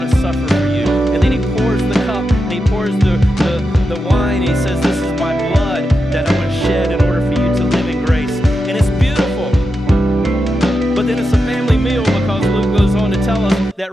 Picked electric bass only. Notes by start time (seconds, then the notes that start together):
0.13 C2
0.49 G1
0.85 B1
1.22 B1
1.58 B1
3.02 B1
3.39 D2
3.74 B1
4.11 C2
4.47 C2
5.91 C2
6.27 G1
6.64 B1
7.00 B1
7.36 B1
8.81 B1
9.53 B1
9.89 C2
10.25 C2
11.70 C2
12.06 G1
12.43 B1
12.78 B1
13.14 B1